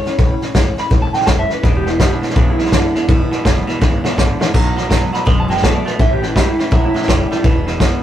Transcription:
Already playing: C#5
0.05 A3 C#4 E4, muted upright bass stroke, snare
0.18 A1 A2 E3 A3 C#4 E4, kick, snare
0.41 A3 C#4 E4, muted upright bass stroke, snare
0.54 A1 E3 A3 C#4 E4, kick, snare, hi-hat pedal
0.77 A3 C#4 E4 B5, muted upright bass stroke, snare
0.90 G#1 A2 E3 A3 C#4 E4, kick, snare
1.02 A5
1.14 A3 C#4 E4 G5, muted upright bass stroke, snare
1.20 snare
1.26 F#1 E3 A3 C#4 E4 A5, kick, snare, hi-hat pedal
1.38 E5
1.50 A3 C#4 E4 B4, snare
1.63 E1 E2 B2 E3 G#3 B3 E4 D5, kick, snare
1.77 G4
1.85 E2 B2 E3 G#3 B3 E4, snare
1.99 E2 B2 E3 G#3 B3 E4 G4, kick, snare, hi-hat pedal
2.13 D4
2.22 E2 B2 E3 G#3 B3 E4, muted upright bass stroke, snare
2.29 snare
2.36 B1 E2 B2 C#3 E3 G#3 B3 D4 E4, kick, snare
2.50 E4
2.58 E2 C#3 E3 G#3 B3 E4, snare
2.65 snare
2.72 E2 D3 E3 G#3 B3 E4, kick, snare, hi-hat pedal
2.95 E2 D3 E3 G#3 B3 E4, muted upright bass stroke, snare
3.08 E1 E2 B2 E3 G#3 B3 E4, kick, snare
3.30 E2 B2 E3 G#3 B3 E4, muted upright bass stroke, snare
3.44 F#1 E2 B2 E3 G#3 B3 E4, kick, snare, hi-hat pedal
3.67 E2 B2 E3 G#3 B3 E4, snare
3.80 G#1 E2 B2 C#3 E3 G#3 B3 E4, kick, snare
4.03 E2 C#3 E3 G#3 B3 E4, muted upright bass stroke, snare
4.17 A1 E2 D3 E3 G#3 B3 E4, kick, snare, hi-hat pedal
4.40 E2 D3 E3 G#3 B3 E4, muted upright bass stroke, snare
4.54 B1 B2 F#3 B3 D#4 F#4, kick, snare, splash
4.76 B2 F#3 B3 D#4 F#4, snare
4.89 B2 F#3 B3 D#4 F#4, kick, snare, hi-hat pedal
5.12 B2 F#3 B3 D#4 F#4 B5, muted upright bass stroke, snare
5.25 F#1 B2 F#3 G#3 B3 D#4 F#4, kick, snare
5.40 A5
5.48 B2 G#3 B3 D#4 F#4 G5, snare
5.57 snare
5.62 B2 F#3 A3 B3 D#4 F#4 A5, kick, snare, hi-hat pedal
5.76 D5
5.85 B2 A3 B3 D#4 F#4 B4, muted upright bass stroke, snare
5.99 A1 A2 E3 A3 C#4 E4 E5, kick, snare
6.13 G4
6.22 A2 E3 A3 C#4 E4, snare
6.35 A2 E3 A3 C#4 E4 G4, kick, snare, hi-hat pedal
6.49 E4
6.58 A2 E3 A3 C#4 E4, muted upright bass stroke, snare
6.71 G#1 A2 E3 F#3 A3 C#4 E4, kick, snare
6.85 E4
6.94 A2 F#3 A3 C#4 E4, muted upright bass stroke, snare
7.02 snare
7.08 F#1 A2 E3 G3 A3 C#4 E4, kick, snare, hi-hat pedal
7.31 A2 G3 A3 C#4 E4, snare
7.44 E1 E2 B2 E3 G#3 B3 E4, kick, snare
7.66 E2 B2 E3 G#3 B3 E4, snare
7.80 E2 B2 E3 G#3 B3 E4, kick, snare, hi-hat pedal

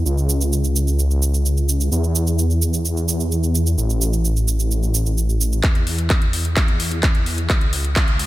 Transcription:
0.05 C#2, shaker
0.18 shaker
0.29 shaker
0.41 shaker
0.53 shaker
0.64 shaker
0.76 shaker
0.88 shaker
0.99 shaker
1.11 shaker
1.22 shaker
1.34 shaker
1.46 shaker
1.57 shaker
1.69 shaker
1.81 shaker
1.92 E2, shaker
2.04 shaker
2.15 shaker
2.27 shaker
2.39 shaker
2.50 shaker
2.62 shaker
2.74 shaker
2.85 shaker
2.97 shaker
3.09 shaker
3.20 shaker
3.32 shaker
3.43 shaker
3.55 shaker
3.67 shaker
3.78 A1, shaker
3.90 shaker
4.02 shaker
4.13 shaker
4.25 shaker
4.36 shaker
4.48 shaker
4.60 shaker
4.71 shaker
4.83 shaker
4.95 shaker
5.06 shaker
5.18 shaker
5.29 shaker
5.41 shaker
5.53 shaker
5.63 E2, kick, clap, closed hi-hat
5.75 closed hi-hat
5.87 open hi-hat
5.98 closed hi-hat
6.10 kick, clap, closed hi-hat
6.22 closed hi-hat
6.33 open hi-hat
6.45 closed hi-hat
6.57 kick, clap, closed hi-hat
6.68 closed hi-hat
6.80 open hi-hat
6.91 closed hi-hat
7.03 kick, clap, closed hi-hat
7.15 closed hi-hat
7.26 open hi-hat
7.38 closed hi-hat
7.50 C#2, kick, clap, closed hi-hat
7.61 closed hi-hat
7.73 open hi-hat
7.84 closed hi-hat
7.96 kick, clap, closed hi-hat
8.08 closed hi-hat
8.19 open hi-hat

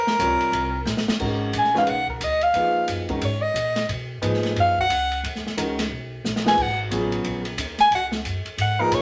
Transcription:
Already playing: D#2 A#4
0.07 snare
0.19 C#2 C3 G3 F4 A#4 C#5, hi-hat pedal, ride
0.39 muted upright bass stroke, ride
0.52 C2, ride
0.85 A#1, snare, hi-hat pedal
0.97 snare
1.07 muted upright bass stroke, snare
1.19 G#1 D#3 G#3 C#4 F#4 A#4, kick, crash
1.52 A#1, hi-hat pedal, ride
1.59 G#5
1.64 snare
1.74 D#3 G#3 C#4 F#4 B4 F5, snare
1.86 B1 F#5, ride
2.08 A#4, kick
2.20 D2 D#5, hi-hat pedal, ride
2.41 F5, ride
2.54 D#2 A#2 F3 D#4 G#4 B4, ride
2.88 F#2, hi-hat pedal, ride
3.09 D#3 G#3 C#4 F#4 A#4, kick, ride
3.21 G#2, ride
3.25 C#5
3.42 D#5
3.54 A#2, hi-hat pedal, ride
3.76 snare, ride
3.89 B2, ride
4.22 G#2 A#2 F3 D#4 G#4 B4, hi-hat pedal, ride
4.34 snare
4.43 snare, ride
4.56 F#2, ride
4.60 F5
4.77 F#5, kick
4.89 C#2, hi-hat pedal, ride
5.11 ride
5.23 D#2, ride
5.35 snare
5.44 muted upright bass stroke, snare
5.57 C#2 D#3 G#3 C#4 F#4 A#4, hi-hat pedal, ride
5.79 snare, ride
5.91 B1
6.24 A#1, snare, hi-hat pedal
6.36 snare
6.44 F3 A#3 D#4 G#4 B4 G#5, snare
6.57 G#1, kick, crash
6.62 F#5
6.90 A1 C#3 F#3 B3 F4 G#4, hi-hat pedal, ride
7.12 ride
7.24 A#1, ride
7.45 ride
7.57 D#2, hi-hat pedal, ride
7.78 G#5, snare, ride
7.91 C#2, ride
7.95 F#5
8.12 snare
8.25 F#2, hi-hat pedal, ride
8.45 muted upright bass stroke, ride
8.58 G#2 F#5, ride
8.79 A#2 F3 D#4 G#4 A#4 B4
8.91 A#2 C#5, hi-hat pedal, ride

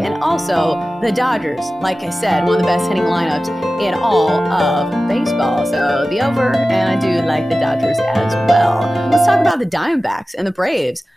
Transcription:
0.04 D3
0.30 F3
0.56 F4
0.81 D4
1.08 C4
1.32 D4
1.57 F4
1.81 D4
2.06 F3
2.30 F3
2.47 A4
2.63 C5
2.80 C4
2.97 A3
3.15 C4
3.31 C5
3.47 A#4
3.62 C5
3.78 A#4
3.95 C5
4.11 A4
4.27 F3
4.45 A#4
4.60 D5
4.77 D4
4.92 A#3
5.10 D4
5.26 D5
5.42 C5
5.57 D5
5.73 C5
5.89 D5
6.05 A#4
6.20 A#2
6.36 C5
6.54 E5
6.69 E4
6.86 C4
7.02 E4
7.19 E5
7.35 D5
7.51 E5
7.67 D5
7.83 E5
7.98 C5
8.15 A2
8.31 C5
8.48 F5
8.63 F4
8.81 C4
8.95 F4
9.12 F5
9.28 E5
9.45 F5

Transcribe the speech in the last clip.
And also the Dodgers, like I said, one of the best hitting lineups in all of baseball. So the over, and I do like the Dodgers as well. Let's talk about the Diamondbacks and the Braves.